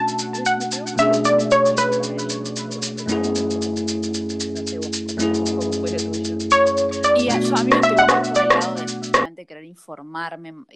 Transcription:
Already playing: B2 A3 C#4 D4 F#4 A5
0.08 shaker
0.19 shaker
0.35 shaker
0.46 F#5, shaker
0.61 shaker
0.72 shaker
0.87 shaker
0.96 B2 A3 C#4 E5, shaker
1.00 D4 G#4
1.13 shaker
1.25 D5, shaker
1.40 shaker
1.51 C#5, shaker
1.66 shaker
1.77 B4, shaker
1.92 shaker
2.03 shaker
2.19 shaker
2.30 shaker
2.45 shaker
2.56 shaker
2.72 shaker
2.82 shaker
2.98 shaker
3.06 F#2 A3 C#4, shaker
3.11 E4 G#4
3.24 shaker
3.35 shaker
3.51 shaker
3.62 shaker
3.77 shaker
3.88 shaker
4.03 shaker
4.14 shaker
4.30 shaker
4.40 shaker
4.56 shaker
4.67 shaker
4.82 shaker
4.93 shaker
5.09 shaker
5.17 F#2 A3 C#4, shaker
5.21 E4 G#4
5.35 shaker
5.46 shaker
5.61 shaker
5.72 shaker
5.87 shaker
5.98 shaker
6.14 shaker
6.25 shaker
6.40 shaker
6.51 C#5, shaker
6.66 shaker
6.77 shaker
6.93 shaker
7.04 D5, shaker
7.19 shaker
7.27 B2 A3 B3, shaker
7.32 D4 F#4
7.45 shaker
7.56 shaker
7.71 cross-stick, shaker
7.83 E5, shaker
7.98 F#5, shaker
8.09 cross-stick, shaker
8.24 shaker
8.35 D5, shaker
8.50 cross-stick, shaker
8.61 shaker
8.77 shaker
8.88 shaker
9.03 shaker
9.14 cross-stick, shaker

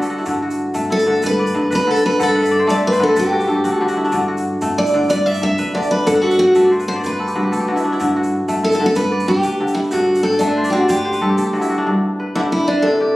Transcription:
Already playing: G2 D3 A3 G4 B4 D5
0.02 A4, shaker
0.10 F#4
0.18 E4, shaker
0.26 G2 D3, shaker
0.42 F#4
0.51 shaker
0.74 G2 A3, shaker
0.82 shaker
0.90 E4 A4, shaker
0.99 shaker
1.07 D3
1.15 shaker
1.22 G2 B4, shaker
1.39 D5
1.47 shaker
1.55 G2
1.70 D2 B4, shaker
1.75 B4
1.87 D3 A4
1.96 shaker
2.06 B4
2.12 shaker
2.20 G2 D3 A4 F#5, shaker
2.28 E5
2.35 F#5, shaker
2.43 E5, shaker
2.51 D5, shaker
2.59 C5
2.67 G2 A3 D5, shaker
2.75 E5, shaker
2.83 B4 D5
2.92 C5, shaker
3.00 D3 A4 B4, shaker
3.08 A4
3.16 G2 G4 B4, shaker
3.24 A4
3.32 F#4
3.40 G4, shaker
3.48 G2 A4
3.55 G4
3.64 D2 F#4, shaker
3.71 F#4 A4
3.81 D3 G4
3.88 F#4, shaker
3.97 E4
4.04 D4, shaker
4.12 G2 D3, shaker
4.28 F#4
4.37 shaker
4.61 G2 A3, shaker
4.70 shaker
4.78 E4 D5
4.86 shaker
4.94 D3
5.03 shaker
5.09 G2 B4 D5, shaker
5.26 D5 E5
5.34 shaker
5.42 G2 E5
5.58 D2 B4, shaker
5.74 D3 D5
5.83 shaker
5.91 B4
5.99 shaker
6.06 G2 D3 A4, shaker
6.14 F#5
6.22 F#4 E5
6.30 F#5, shaker
6.39 F#4 G5
6.47 F#5
6.55 G2 A3 E5, shaker
6.64 D5
6.71 C5, shaker
6.80 B4, shaker
6.88 D3 C5
6.96 D5, shaker
7.04 G2 B4 C5, shaker
7.12 B4
7.20 A4
7.27 G4, shaker
7.35 G2 F#4
7.43 G4
7.52 D2 A4, shaker
7.60 G4, shaker
7.68 D3 F#4
7.76 E4, shaker
7.84 D4
7.92 E4, shaker
8.00 G2 D3, shaker
8.16 F#4
8.24 shaker
8.48 G2 A3, shaker
8.63 E4 A4, shaker
8.72 A4, shaker
8.80 D3
8.86 A4, shaker
8.95 G2 B4, shaker
9.12 D5
9.20 shaker
9.28 G2 G4
9.43 D2 B4, shaker
9.60 D3
9.67 shaker
9.75 E4
9.84 shaker
9.91 G2 D3 F#4, shaker
10.15 F#5, shaker
10.23 A4 G5
10.32 A5, shaker
10.39 G2 A3 D4 A4, shaker
10.48 B4
10.57 C5
10.64 D5, shaker
10.70 D3 F#4 G4 C5
10.81 D5
10.88 G2 G4 C5, shaker
10.96 B4, shaker
11.05 C5
11.13 B4, shaker
11.21 G2 A4
11.29 G4
11.38 D2 A4, shaker
11.46 G4
11.53 D3 F#4, shaker
11.61 E4, shaker
11.70 F#4, shaker
11.78 D4
11.87 G2
12.20 B4
12.35 D3 E4 G4
12.52 E4
12.68 D4 B4
12.82 C3 A4
13.00 G4

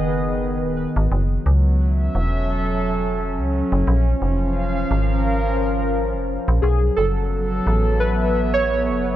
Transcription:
Already playing: F#1 D#3 B3 G#4 B4 D#5
0.62 D#1
0.96 G#1
1.12 F#1 F#3
1.46 C#2
1.66 C#4
1.71 E5
2.11 E1 A4
3.38 C#2
3.72 F#1
3.87 A#1 F3
4.18 F5
4.22 F1
4.78 A#4
4.91 G#1
6.14 F1
6.48 A#1
6.62 B1 F#3 G#4
6.96 F#1 A4
7.02 A4
7.16 B3
7.67 A1
7.76 E5
8.00 B4
8.54 C#5
8.90 F#1

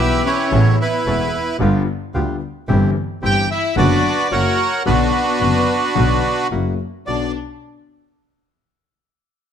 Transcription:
Already playing: B1 B3 E4 G4 B4 E5
0.00 B1 B2 E3 G3 B3 G4
0.25 C#4 E4 C#5
0.51 A1 A2 C#3 A3 B3 C#4 E4 A4
0.80 B3 E4 B4
1.06 E1 E2 C#3 A3 B3 C#4 E4 A4
1.59 G1 G2 D3 G3 B3 F4 G4
2.14 D2 D3 G3 B3 F4 G4
2.68 G1 G2 E3 G3 C4 E4 G4
3.22 G1 G2 E3 G3 C4 E4 G4 G5
3.51 E4 E5
3.76 F#1 F#2 D3 F#3 B3 D4 F#4 B4 D5
4.31 F#1 F#2 C#3 F#3 A#3 E4 F#4 A#4 C#5 F#5
4.85 B1 B2 D3 F#3 B3 D4 F#4 B4
5.40 F#1 F#2 D3 F#3 B3 D4 F#4
5.95 B1 B2 D3 F#3 B3 D4 F#4
6.51 F#1 F#2 C#3 F#3 A#3 E4 F#4
7.06 B1 B3 D4 F#4 D5

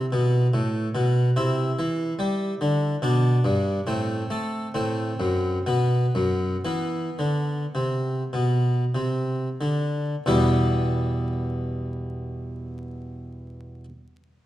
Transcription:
Already playing: E4
0.12 B2
0.53 A2
0.95 B2
1.36 C3 E4
1.79 E3
2.19 G3
2.61 D3
3.02 B2 D4
3.45 G2
3.87 A2 C4
4.30 A3
4.74 A2 C4
5.20 F#2
5.66 B2 B3
6.15 F#2
6.65 E3 B3
7.19 D3
7.75 C3
8.33 B2
8.95 C3
9.61 D3
10.26 E2 B2 G3 B3 E4 G4

